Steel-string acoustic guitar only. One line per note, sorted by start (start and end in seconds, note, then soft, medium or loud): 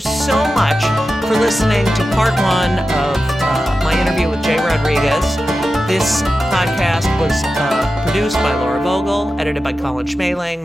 0.05 0.29 D3 medium
0.31 0.45 D3 medium
0.31 0.45 A3 medium
0.31 0.45 D4 medium
0.31 0.44 F4 medium
0.45 0.57 D4 soft
0.45 0.57 F4 medium
0.58 1.07 A2 medium
0.82 1.07 D3 medium
0.82 1.07 A3 medium
0.82 1.08 D4 medium
0.82 1.08 F4 medium
1.09 1.33 D3 medium
1.34 1.59 D3 medium
1.34 1.59 A3 medium
1.34 1.59 D4 medium
1.34 1.60 F4 medium
1.61 2.10 A2 medium
1.85 1.99 D3 medium
1.85 2.00 A3 medium
1.85 2.00 D4 medium
1.85 1.98 F4 medium
2.00 2.12 D4 medium
2.00 2.11 F4 medium
2.12 2.61 C3 medium
2.37 2.51 E3 medium
2.37 2.52 G3 medium
2.37 2.52 C4 loud
2.37 2.50 E4 loud
2.51 2.64 C4 medium
2.51 2.63 E4 medium
2.63 3.12 G2 medium
2.88 3.13 E3 medium
2.88 3.14 G3 medium
2.88 3.14 C4 medium
2.88 3.14 E4 medium
3.14 3.64 C3 medium
3.39 3.54 E3 medium
3.39 3.54 G3 medium
3.39 3.54 C4 medium
3.39 3.53 E4 medium
3.54 3.66 C4 soft
3.54 3.66 E4 medium
3.66 4.16 G2 loud
3.91 4.17 E3 medium
3.91 4.17 G3 medium
3.91 4.17 C4 medium
3.91 4.18 E4 medium
4.18 4.42 D3 medium
4.43 4.57 D3 medium
4.43 4.58 A3 medium
4.43 4.58 D4 loud
4.43 4.57 F4 medium
4.58 4.70 D4 soft
4.58 4.70 F4 medium
4.70 5.20 A2 medium
4.95 5.20 D3 medium
4.95 5.21 A3 medium
4.95 5.21 D4 medium
4.95 5.21 F4 loud
5.22 5.46 D3 medium
5.48 5.62 D3 medium
5.48 5.62 A3 medium
5.48 5.62 D4 loud
5.48 5.61 F4 loud
5.62 5.74 D4 medium
5.62 5.73 F4 medium
5.74 6.23 A2 medium
5.99 6.13 D3 medium
5.99 6.14 A3 medium
5.99 6.14 D4 medium
5.99 6.13 F4 medium
6.14 6.26 D4 soft
6.14 6.25 F4 medium
6.25 6.75 C3 medium
6.51 6.65 E3 medium
6.51 6.65 G3 medium
6.51 6.66 C4 medium
6.51 6.64 E4 medium
6.65 6.78 C4 medium
6.65 6.77 E4 medium
6.78 7.27 G2 medium
7.03 7.28 E3 medium
7.03 7.28 G3 medium
7.03 7.29 C4 medium
7.03 7.29 E4 medium
7.30 7.53 D3 medium
7.54 7.69 D3 medium
7.54 7.69 A3 medium
7.54 7.69 D4 medium
7.54 7.69 F4 medium
7.70 7.82 D4 medium
7.70 7.81 F4 medium
7.82 8.31 A2 medium
8.07 8.32 D3 medium
8.07 8.32 A3 medium
8.07 8.33 D4 loud
8.07 8.33 F4 medium
8.33 10.35 D3 medium
8.33 10.35 A3 medium
8.33 10.35 D4 medium
8.33 10.35 F4 medium